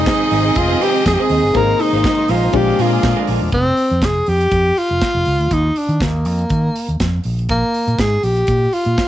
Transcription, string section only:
0.00 1.51 C4 medium
0.00 1.51 G#4 loud
0.00 1.51 D#5 loud
1.54 2.52 G#3 medium
1.54 2.52 D#4 medium
1.54 2.52 C5 medium
2.53 3.51 A#3 medium
2.53 3.51 G#4 medium
2.53 3.51 D5 medium

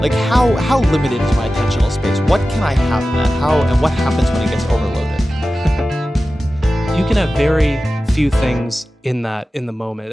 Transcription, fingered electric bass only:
0.11 0.31 A2 loud
0.35 0.55 A1 loud
0.59 0.79 A1 loud
0.84 1.03 G1 loud
1.20 1.30 G1 loud
1.32 1.52 G1 loud
1.56 1.76 G1 loud
1.80 2.00 G1 loud
2.04 2.24 G2 loud
2.28 2.48 G1 loud
2.52 2.72 G1 loud
2.76 2.96 E1 medium
3.12 3.23 E1 loud
3.25 3.45 E1 loud
3.49 3.69 E1 medium
3.73 3.93 E1 loud
3.97 4.17 E2 loud
4.22 4.42 E1 loud
4.46 4.66 E1 loud
4.70 4.90 D2 medium
4.94 5.14 D2 medium
5.19 5.43 D2 medium
5.43 5.63 F2 medium
5.67 5.87 D2 medium
5.91 6.11 D3 medium
6.15 6.35 D2 medium
6.39 6.59 D2 medium
6.64 6.83 A1 medium
6.87 7.07 A1 medium
7.12 7.32 A1 loud
7.36 7.60 C2 medium
7.60 7.80 A1 medium
7.84 8.04 A2 medium
8.08 8.28 A1 medium
8.33 8.55 A1 medium

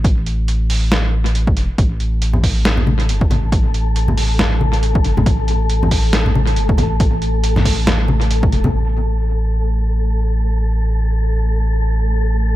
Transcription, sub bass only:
0.00 1.58 A1 medium
1.57 1.68 E1 loud
1.78 3.11 A1 medium
3.09 3.32 G1 medium
3.31 5.03 A1 medium
5.04 5.25 G1 medium
5.26 6.58 A1 loud
6.57 6.80 G1 medium
6.78 8.54 A1 medium
8.52 8.64 E1 loud
8.74 12.55 A1 medium

